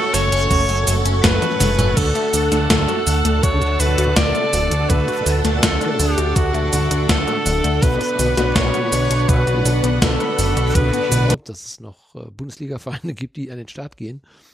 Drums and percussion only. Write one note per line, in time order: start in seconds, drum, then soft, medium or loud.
0.14 open hi-hat medium
0.14 cabasa medium
0.32 closed hi-hat medium
0.32 cabasa soft
0.51 kick loud
0.51 closed hi-hat medium
0.51 cabasa soft
0.69 closed hi-hat soft
0.69 cabasa soft
0.87 open hi-hat medium
0.87 cabasa medium
1.06 closed hi-hat medium
1.06 cabasa soft
1.24 kick loud
1.24 snare loud
1.24 closed hi-hat medium
1.24 cabasa soft
1.42 closed hi-hat soft
1.42 high tom medium
1.42 cabasa soft
1.60 open hi-hat medium
1.60 mid tom medium
1.60 cabasa medium
1.79 closed hi-hat medium
1.79 mid tom medium
1.79 cabasa soft
1.97 kick loud
1.97 closed hi-hat medium
1.97 crash medium
1.97 cabasa soft
2.15 closed hi-hat soft
2.15 cabasa soft
2.33 open hi-hat medium
2.33 cabasa medium
2.52 snare soft
2.52 closed hi-hat medium
2.52 cabasa soft
2.70 kick loud
2.70 snare loud
2.70 closed hi-hat medium
2.70 cabasa soft
2.88 closed hi-hat soft
2.88 cabasa soft
3.07 open hi-hat medium
3.07 cabasa medium
3.25 closed hi-hat medium
3.25 cabasa soft
3.43 kick loud
3.43 closed hi-hat medium
3.43 cabasa soft
3.62 closed hi-hat soft
3.62 cabasa soft
3.80 open hi-hat medium
3.80 cabasa medium
3.98 closed hi-hat medium
3.98 cabasa soft
4.16 kick loud
4.16 snare loud
4.16 closed hi-hat medium
4.16 cabasa soft
4.35 closed hi-hat soft
4.35 cabasa soft
4.53 open hi-hat medium
4.53 cabasa medium
4.71 closed hi-hat medium
4.71 cabasa soft
4.90 kick loud
4.90 closed hi-hat medium
4.90 cabasa soft
5.08 closed hi-hat soft
5.08 cabasa soft
5.26 open hi-hat medium
5.26 cabasa medium
5.45 snare soft
5.45 closed hi-hat medium
5.45 cabasa soft
5.63 kick loud
5.63 snare loud
5.63 closed hi-hat medium
5.63 cabasa soft
5.81 closed hi-hat soft
5.81 cabasa soft
6.00 open hi-hat medium
6.00 cabasa medium
6.18 closed hi-hat medium
6.18 cabasa soft
6.36 kick loud
6.36 closed hi-hat medium
6.36 cabasa soft
6.54 closed hi-hat soft
6.54 cabasa soft
6.73 open hi-hat medium
6.73 cabasa medium
6.91 closed hi-hat medium
6.91 cabasa soft
7.09 kick loud
7.09 snare loud
7.09 closed hi-hat medium
7.09 cabasa soft
7.28 closed hi-hat soft
7.28 cabasa soft
7.46 open hi-hat medium
7.46 cabasa medium
7.64 closed hi-hat medium
7.64 cabasa soft
7.82 kick loud
7.82 closed hi-hat medium
7.82 cabasa soft
8.01 closed hi-hat soft
8.01 cabasa soft
8.19 open hi-hat medium
8.19 cabasa medium
8.37 snare soft
8.37 closed hi-hat medium
8.37 cabasa soft
8.56 kick loud
8.56 snare loud
8.56 closed hi-hat medium
8.56 cabasa soft
8.74 closed hi-hat soft
8.74 cabasa soft
8.92 open hi-hat medium
8.92 cabasa medium
9.11 closed hi-hat medium
9.11 cabasa soft
9.29 kick loud
9.29 closed hi-hat medium
9.29 cabasa soft
9.47 closed hi-hat soft
9.47 cabasa soft
9.66 open hi-hat medium
9.66 cabasa medium
9.84 closed hi-hat medium
9.84 cabasa soft
10.02 kick loud
10.02 snare loud
10.02 closed hi-hat medium
10.02 cabasa soft
10.20 closed hi-hat soft
10.20 cabasa soft
10.39 open hi-hat medium
10.39 cabasa medium
10.57 closed hi-hat medium
10.57 cabasa soft
10.75 kick loud
10.75 closed hi-hat medium
10.75 cabasa soft
10.93 closed hi-hat soft
10.93 cabasa soft
11.12 open hi-hat medium
11.12 cabasa medium
11.30 snare soft
11.30 closed hi-hat medium
11.30 cabasa soft